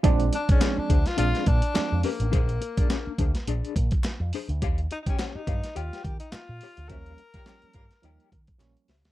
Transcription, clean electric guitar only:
X:1
M:4/4
L:1/16
Q:"Swing 16ths" 1/4=105
K:Bbmix
V:1 name="Clean electric guitar"
[DAc] z2 [DAd] [DAd] z [DAc] z [DAd]2 z4 [DAc] z | [DAc] z2 [DAd] [DAd] z [DAc] z [DAd]2 z4 [DAc] z | [G_df] z2 [Gdg] [Gdg] z [Gdf] z [Gdg]2 z4 [Gdf] z | [G_df] z2 [Gdg] [Gdg] z [Gdf] z [Gdg]2 z4 [Gdf] z |]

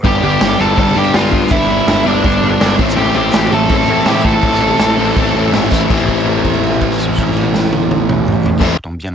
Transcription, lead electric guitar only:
X:1
M:4/4
L:1/8
Q:1/4=164
K:Am
V:1 name="Lead electric guitar"
[Gg] [Gg]2 [Aa] [Aa] [Gg] [Ff]2 | [Ee]3 [Dd]4 z | [Gg] [Gg]2 [Aa]3 [Gg] [Aa]- | [Aa]6 z2 |
z8 | z8 |]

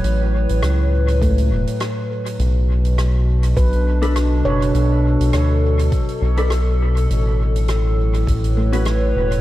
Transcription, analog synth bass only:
X:1
M:4/4
L:1/16
Q:"Swing 16ths" 1/4=102
K:Bm
V:1 name="Analog synth bass" clef=bass
A,,,3 A,,, C,,6 E,,, z4 z | B,,,8 B,,,6 F,,,2 | B,,,3 B,,, D,,4 z2 B,,,6 | A,,,8 A,,,6 E,,,2 |]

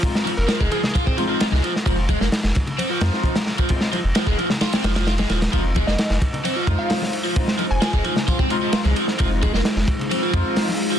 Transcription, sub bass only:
X:1
M:4/4
L:1/16
Q:1/4=131
K:Fm
V:1 name="Sub bass" clef=bass
z3 F,,, z F,,, z6 z C,, z2 | F,,,3 F,,, z F,,, z4 F,, z4 z | z3 F,,, z F,,, z4 F,,,4 E,,,2 | F,,,3 F,,, z F,,, z4 F,, z4 z |
z3 F,,, z F,,, z6 z C,, z2 | F,,,3 F,,, z F,,, z4 F,, z4 z |]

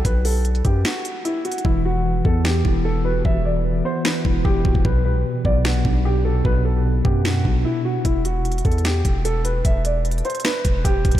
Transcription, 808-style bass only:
X:1
M:4/4
L:1/16
Q:1/4=150
K:Em
V:1 name="808-style bass" clef=bass
B,,,6 F,,2 z8 | E,,,6 E,,4 E,,,6 | E,,,6 z4 E,,,2 E,,,2 D,,, E,,, | B,,,2 C,, B,,, z2 B,,,4 B,,,6 |
B,,,6 F,,4 B,,,2 z4 | E,,,6 E,,4 E,,,6 | E,,,6 z4 E,,,2 E,,,2 D,,, E,,, |]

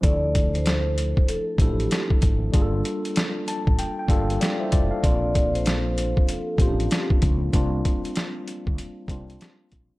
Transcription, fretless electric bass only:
X:1
M:4/4
L:1/16
Q:"Swing 16ths" 1/4=96
K:Dm
V:1 name="Fretless electric bass" clef=bass
D,,6- D,, z3 A,,,2 z2 ^G,,,2 | G,,,2 z4 z A,,, z2 G,,,2 z2 F,,, z | B,,,6- B,,, z3 A,,,2 z2 ^C,,2 | C,,2 z4 z D,, z2 C,,2 z2 B,,, z |]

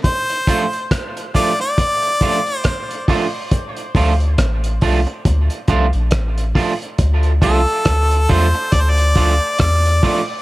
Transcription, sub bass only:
X:1
M:4/4
L:1/16
Q:"Swing 16ths" 1/4=69
K:Dm
V:1 name="Sub bass" clef=bass
z16 | z2 D,,2 A,,,2 C,, z D,, z C,, B,,, A,,,2 z2 | D,,2 C,, z D,,2 E,, z D,,2 D,, z E,,2 z2 |]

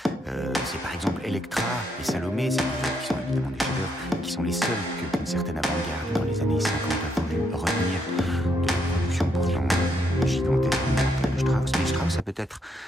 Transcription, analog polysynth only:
X:1
M:4/4
L:1/16
Q:1/4=118
K:Fm
V:1 name="Analog polysynth"
z2 [F,CFAc]3 [F,CFA] z3 [F,CFAc] z2 [F,CFAc] z2 [C,C=EGc]- | [C,C=EGc]2 [C,CEGc]3 z4 [C,CEGc] z2 [C,CEGc] z2 [F,CFAc]- | [F,CFAc]2 [F,CFAc]3 [F,C] z3 [F,CFAc] z2 [F,CFc] z2 [A,,B,EAB]- | [A,,B,EAB]2 [A,,B,EAB]3 [A,,B,EAc] z3 [A,,B,EAB] z2 [A,,B,EB] z2 [F,CFAc]- |
[F,CFAc]2 [F,CFAc]3 [F,CF] z3 [F,CFAc] z2 [F,CFAc] z2 [C,C=EGc]- | [C,C=EGc]2 [C,CEGc]3 [C,CEG=e] z3 [C,CEGc] z2 [C,CEGc] z2 [F,CFAc] |]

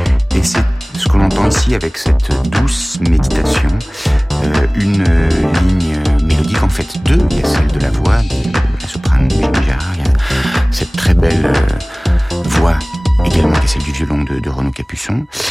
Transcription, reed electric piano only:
X:1
M:4/4
L:1/16
Q:"Swing 16ths" 1/4=120
K:Cdor
V:1 name="Reed electric piano"
z8 z2 [B,DEG] [B,DEA] z4 | z8 z2 [B,DEG] [B,DEA] z4 | z8 z2 [A,CDF] [A,CDG] z4 | z8 z2 [A,CDF] [A,CDG] z4 |
z8 z2 [B,DEG] [B,DEA] z4 | z8 z2 [B,DEG] [B,DEA] z4 | z8 z2 [B,CEG] [B,CEA] z4 |]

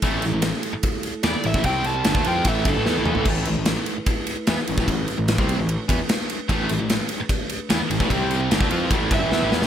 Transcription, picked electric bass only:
X:1
M:4/4
L:1/16
Q:1/4=149
K:Am
V:1 name="Picked electric bass" clef=bass
A,,,2 A,,, A,,,2 z6 z E,, z A,,, A,,, | C,,4 G,,, D,, F,,2 A,,,2 G,,, A,,, E,, A,,, E,, A,,, | A,,,2 A,,, A,,,2 z6 z E,, z A,,, A,,, | A,,,2 z A,,,2 C,,2 A,,,2 z E,, z4 z |
A,,,2 A,,, A,,,2 z6 z E,, z A,,, A,,, | C,,4 G,,, D,, F,,2 A,,,2 G,,, A,,, E,, A,,, E,, A,,, |]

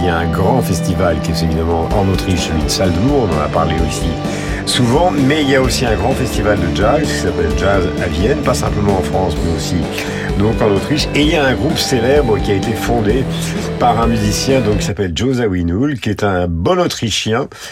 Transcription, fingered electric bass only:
X:1
M:4/4
L:1/8
Q:1/4=129
K:G
V:1 name="Fingered electric bass" clef=bass
z8 | G,,, G,,, G,,,2 G,,, G,,, G,,, G,,, | G,,, G,,, G,,,2 G,,, G,,, G,,, G,,, | D,, D,, D,,2 D,, D,, D,, D,, |
D,, D,, D,,2 D,, D,, D,, D,, | G,,, G,,, G,,, G,,, D,, G,,, G,,, G,,, | G,,, D,, G,,, =F,, G,,, G,,, G,,, G,,, | E,,, E,,, E,,, E,,, B,,, E,,, E,,, E,,, |]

